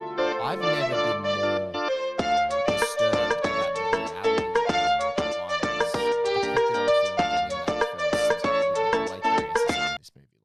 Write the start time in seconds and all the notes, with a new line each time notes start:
Already playing: D2 D3 F4 A4
0.18 D4 F4 A4 C5 D5
0.62 D4 F4 A4 D5
0.80 E5
0.94 D4 F4 A4 D5
1.25 D5
1.43 D4 F4 A4 D5
1.74 D4 F4 A4 D5
1.88 C5
2.19 D2 A3 D4 F4 A4 F5, kick, shaker, maracas
2.37 shaker, maracas
2.50 C#5, closed hi-hat, shaker, maracas
2.68 A#1 A3 D4 F4 A4 D5, kick, shaker, maracas
2.82 cross-stick, shaker, maracas
2.99 D5, maracas, shaker
3.13 A1 A3 D4 F4 A4 D5, kick, closed hi-hat, maracas, shaker
3.30 cross-stick, maracas, shaker
3.44 A1 A3 C#4 E4 A4 C#5, kick, maracas, shaker
3.61 maracas, shaker
3.75 A4, closed hi-hat, shaker
3.93 A1 A3 C#4 E4 A4, cross-stick, shaker, maracas
4.07 shaker, maracas
4.24 A3 C#4 E4 A4, shaker, maracas
4.38 kick, closed hi-hat, maracas, shaker
4.55 A#4, cross-stick, maracas, shaker
4.69 D2 A3 D4 F4 A4 F5, kick, maracas, shaker
4.86 maracas, shaker
5.00 C#5, closed hi-hat, maracas, shaker
5.17 D2 A3 D4 F4 A4 D5, kick, high timbale, maracas, shaker
5.31 maracas, shaker
5.49 D5, maracas, shaker
5.63 A1 A3 D4 F4 A4 D5, kick, closed hi-hat, maracas, shaker
5.80 cross-stick, maracas, shaker
5.94 G1 A#3 D4 G4 A#4, kick, maracas, shaker
6.11 maracas, shaker
6.26 G4, closed hi-hat, shaker
6.43 A1 A#3 D4 G4 A#4, shaker, maracas
6.56 A#4, cross-stick, shaker, maracas
6.74 A#3 D4 G4 A#4, maracas, shaker
6.88 D5, closed hi-hat, maracas, shaker
7.05 maracas, shaker
7.19 D2 A3 D4 F4 A4 F5, kick, shaker, maracas
7.37 shaker, maracas
7.50 C#5, closed hi-hat, shaker, maracas
7.68 A#1 A3 D4 F4 A4 D5, kick, shaker, maracas
7.81 cross-stick, shaker, maracas
7.99 D5, shaker, maracas
8.12 A1 A3 D4 F4 A4 D5, kick, closed hi-hat, shaker, maracas
8.30 cross-stick, shaker, maracas
8.44 A1 A3 C#4 E4 A4 C#5, kick, shaker, maracas
8.62 shaker, maracas
8.75 A4, closed hi-hat, shaker
8.93 A1 A3 C#4 E4 A4, cross-stick, shaker, maracas
9.07 shaker, maracas
9.24 A3 C#4 E4 A4, shaker, maracas
9.38 kick, closed hi-hat, maracas, shaker
9.55 A#4, cross-stick, maracas, shaker
9.69 D2 A3 D4 F4 A4 F5, kick, shaker, maracas
9.86 maracas, shaker